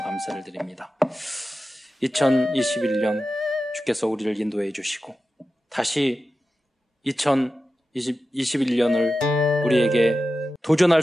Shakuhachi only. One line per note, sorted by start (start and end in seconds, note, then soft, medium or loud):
0.00 0.36 G5 medium
2.14 2.53 D#5 medium
2.56 2.76 D5 medium
2.56 2.61 D#5 medium
2.76 2.82 D5 medium
2.81 3.21 C5 medium
3.19 3.80 D5 medium
8.82 9.22 D#5 medium
9.21 9.64 D5 medium
9.62 10.45 C5 medium